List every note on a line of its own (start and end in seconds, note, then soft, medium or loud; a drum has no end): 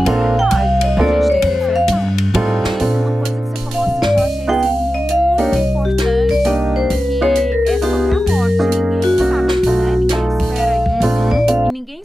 0.05 0.50 A#1 medium
0.05 0.33 A#3 medium
0.05 0.34 C4 medium
0.05 0.34 D4 medium
0.05 0.34 F4 medium
0.05 0.34 A4 medium
0.05 ride medium
0.10 0.37 F5 medium
0.39 0.53 G5 loud
0.51 0.96 C2 medium
0.51 hi-hat pedal medium
0.51 ride medium
0.56 0.83 F5 medium
0.81 0.98 D#5 medium
0.81 ride medium
0.97 1.41 D2 medium
0.97 1.25 A#3 medium
0.97 1.25 C4 medium
0.97 1.25 D4 medium
0.97 1.25 F4 medium
0.97 1.26 A4 medium
1.01 1.29 D5 medium
1.30 1.44 C#5 medium
1.42 1.87 F2 medium
1.42 1.73 C5 medium
1.42 ride medium
1.76 1.84 F5 loud
1.88 2.32 G2 medium
1.88 hi-hat pedal medium
1.88 ride medium
2.18 ride medium
2.34 2.62 A2 medium
2.34 2.80 G3 medium
2.34 2.78 C4 medium
2.34 2.80 D#4 medium
2.34 2.79 F4 medium
2.34 2.80 A4 medium
2.34 ride medium
2.64 muted upright bass stroke soft
2.64 snare soft
2.79 3.82 A#2 medium
2.79 4.07 C4 soft
2.79 4.08 D4 soft
2.79 4.08 F4 soft
2.79 4.08 A4 medium
2.79 open hi-hat soft
3.25 closed hi-hat soft
3.55 open hi-hat soft
3.71 4.02 F5 medium
3.71 open hi-hat soft
3.86 4.00 C3 medium
4.02 4.16 G#2 medium
4.02 4.17 D5 medium
4.02 snare soft
4.17 5.49 C#2 medium
4.17 4.46 D#5 medium
4.17 open hi-hat soft
4.47 4.61 B3 medium
4.47 4.61 D#4 medium
4.47 4.61 F4 medium
4.47 4.62 G#4 medium
4.47 4.63 G5 loud
4.62 4.93 F5 medium
4.62 open hi-hat soft
4.94 5.08 D#5 medium
5.09 5.38 F5 loud
5.09 closed hi-hat medium
5.38 5.52 A#3 medium
5.38 5.52 D4 medium
5.38 5.52 D#4 medium
5.38 5.52 G4 medium
5.38 5.54 C#5 medium
5.38 open hi-hat soft
5.52 6.86 C2 medium
5.52 5.84 D#5 medium
5.52 open hi-hat soft
5.85 5.99 G4 medium
5.98 6.30 A#4 medium
5.98 snare soft
5.98 closed hi-hat soft
6.29 6.45 D5 medium
6.29 kick medium
6.29 open hi-hat soft
6.45 6.90 A#3 medium
6.45 6.91 D4 medium
6.45 6.91 D#4 medium
6.45 6.91 G4 medium
6.45 6.75 D#5 medium
6.45 open hi-hat soft
6.76 6.90 C5 medium
6.90 8.23 C#2 medium
6.90 7.20 B4 medium
6.90 open hi-hat soft
7.21 7.35 B3 medium
7.21 7.35 D#4 medium
7.21 7.35 F4 medium
7.21 7.35 G#4 medium
7.21 7.36 C#5 loud
7.35 7.51 B4 medium
7.35 closed hi-hat soft
7.52 7.66 A#4 medium
7.66 7.82 G#4 medium
7.66 open hi-hat soft
7.81 8.09 B3 medium
7.81 8.09 D#4 soft
7.81 8.09 F4 soft
7.81 8.12 G4 medium
7.81 8.10 G#4 medium
7.81 open hi-hat soft
8.12 8.27 G#4 medium
8.12 kick soft
8.26 9.14 F#2 medium
8.26 9.00 A#4 medium
8.26 open hi-hat soft
8.59 9.16 A#3 medium
8.59 9.17 C#4 medium
8.59 9.16 D#4 medium
8.59 9.17 G#4 medium
8.72 closed hi-hat medium
9.02 10.06 F#4 medium
9.02 open hi-hat soft
9.18 9.61 C2 medium
9.18 9.46 A#3 medium
9.18 9.47 C#4 medium
9.18 9.47 D#4 medium
9.18 9.47 F#4 medium
9.18 open hi-hat soft
9.48 snare soft
9.63 10.97 B1 medium
9.63 9.93 A3 medium
9.63 9.93 D#4 soft
9.63 open hi-hat soft
9.68 9.93 F4 medium
9.68 9.93 F#4 medium
10.09 10.81 A3 medium
10.09 10.81 D#4 medium
10.09 10.81 F4 medium
10.09 snare soft
10.09 closed hi-hat medium
10.13 10.81 A4 medium
10.40 kick medium
10.40 open hi-hat soft
10.56 11.29 F5 medium
10.56 open hi-hat soft
10.86 kick soft
11.00 11.70 A#1 medium
11.00 11.29 A3 medium
11.00 11.29 C4 medium
11.00 11.29 D4 medium
11.00 11.30 F4 medium
11.00 open hi-hat soft
11.31 11.46 D5 medium
11.31 kick medium
11.48 11.70 A3 soft
11.48 11.70 C4 soft
11.48 11.70 D4 soft
11.48 11.70 F4 medium
11.48 11.70 F5 medium
11.48 closed hi-hat medium